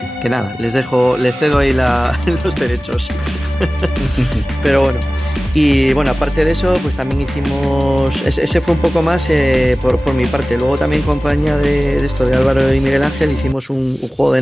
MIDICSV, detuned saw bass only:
0, 0, Header, 1, 2, 480
1, 0, Start_track
1, 0, Tempo, 348837
1, 180, Time_signature, 4, 2, 24, 8
1, 18604, End_track
2, 0, Start_track
2, 0, Title_t, "Detuned saw bass"
2, 0, Program_c, 0, 39
2, 2102, Note_on_c, 0, 31, 97
2, 2322, Note_off_c, 0, 31, 0
2, 2341, Note_on_c, 0, 38, 96
2, 3522, Note_off_c, 0, 38, 0
2, 4261, Note_on_c, 0, 38, 97
2, 5442, Note_off_c, 0, 38, 0
2, 5461, Note_on_c, 0, 31, 97
2, 5921, Note_off_c, 0, 31, 0
2, 5942, Note_on_c, 0, 31, 98
2, 6162, Note_off_c, 0, 31, 0
2, 6181, Note_on_c, 0, 38, 100
2, 7362, Note_off_c, 0, 38, 0
2, 7382, Note_on_c, 0, 31, 99
2, 7602, Note_off_c, 0, 31, 0
2, 7621, Note_on_c, 0, 38, 99
2, 8081, Note_off_c, 0, 38, 0
2, 8101, Note_on_c, 0, 31, 98
2, 9282, Note_off_c, 0, 31, 0
2, 9782, Note_on_c, 0, 31, 99
2, 10002, Note_off_c, 0, 31, 0
2, 10021, Note_on_c, 0, 38, 99
2, 11202, Note_off_c, 0, 38, 0
2, 11941, Note_on_c, 0, 38, 99
2, 13122, Note_off_c, 0, 38, 0
2, 13140, Note_on_c, 0, 31, 98
2, 13601, Note_off_c, 0, 31, 0
2, 13859, Note_on_c, 0, 38, 100
2, 15041, Note_off_c, 0, 38, 0
2, 15061, Note_on_c, 0, 33, 98
2, 16242, Note_off_c, 0, 33, 0
2, 16260, Note_on_c, 0, 31, 102
2, 16961, Note_off_c, 0, 31, 0
2, 16981, Note_on_c, 0, 38, 99
2, 17441, Note_off_c, 0, 38, 0
2, 17461, Note_on_c, 0, 31, 102
2, 17682, Note_off_c, 0, 31, 0
2, 17701, Note_on_c, 0, 38, 97
2, 18604, Note_off_c, 0, 38, 0
2, 18604, End_track
0, 0, End_of_file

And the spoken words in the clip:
que nada, les dejo, les cedo ahí la- los derechos. Pero bueno, Y bueno, aparte de eso, pues también hicimos. Ese, fue un poco más eh, por, por mi parte. Luego también, en compañía de, esto de Álvaro y Miguel Ángel, hicimos un, juego de